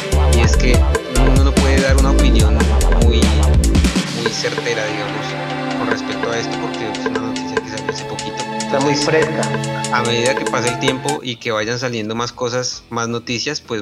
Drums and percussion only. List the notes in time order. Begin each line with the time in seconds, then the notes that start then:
0.12 closed hi-hat
0.33 closed hi-hat
0.44 kick, cross-stick
0.53 cross-stick, closed hi-hat
0.74 kick, closed hi-hat
0.95 cross-stick, closed hi-hat
1.15 closed hi-hat
1.27 cross-stick
1.36 kick, closed hi-hat
1.57 snare, closed hi-hat
1.78 snare, closed hi-hat
1.89 kick
1.98 closed hi-hat
2.19 closed hi-hat
2.40 kick, closed hi-hat
2.60 cross-stick, snare, closed hi-hat
2.81 closed hi-hat
2.92 cross-stick
3.02 kick, closed hi-hat
3.22 snare, closed hi-hat
3.43 closed hi-hat
3.54 kick
3.64 closed hi-hat
3.75 kick, snare
3.84 snare, closed hi-hat
3.96 snare
4.05 closed hi-hat, crash
4.26 cross-stick, closed hi-hat
4.46 closed hi-hat
4.58 cross-stick
4.67 closed hi-hat
4.88 closed hi-hat
5.09 closed hi-hat
5.29 closed hi-hat
5.50 closed hi-hat
5.71 closed hi-hat
5.91 cross-stick, closed hi-hat
6.12 closed hi-hat
6.23 cross-stick
6.33 closed hi-hat
6.53 closed hi-hat
6.74 closed hi-hat
6.95 closed hi-hat
7.06 cross-stick
7.15 cross-stick, closed hi-hat
7.36 closed hi-hat
7.57 cross-stick, closed hi-hat
7.77 closed hi-hat
7.89 cross-stick
7.98 closed hi-hat
8.19 closed hi-hat
8.40 closed hi-hat
8.60 closed hi-hat
8.81 closed hi-hat
9.02 closed hi-hat
9.22 cross-stick, closed hi-hat
9.43 closed hi-hat
9.54 cross-stick
9.64 closed hi-hat
9.84 closed hi-hat
10.05 closed hi-hat
10.26 closed hi-hat
10.37 cross-stick
10.46 cross-stick, closed hi-hat
10.67 closed hi-hat
10.88 cross-stick, closed hi-hat
11.09 closed hi-hat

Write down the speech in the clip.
Y es que uno no puede dar una opinión muy, muy certera, digamos, con respecto a esto, porque es una noticia que salió hace poquito. Está muy fresca. a medida que pase el tiempo y que vayan saliendo más cosas, más noticias, pues